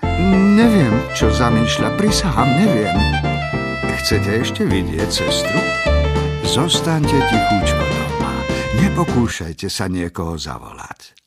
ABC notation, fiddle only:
X:1
M:4/4
L:1/8
Q:"Swing" 1/4=206
K:F
V:1 name="Fiddle"
f2 e2 d c2 e | d6- d z | f2 d f a g f e- | e6- e z |
z3 c d e3 | d A4 z3 | B g f2 d c2 B | c6 z2 |]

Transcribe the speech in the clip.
Neviem, čo zamýšľa, prisahám, neviem. Chcete ešte vidieť sestru? Zostaňte tichúčko doma. Nepokúšajte sa niekoho zavolať.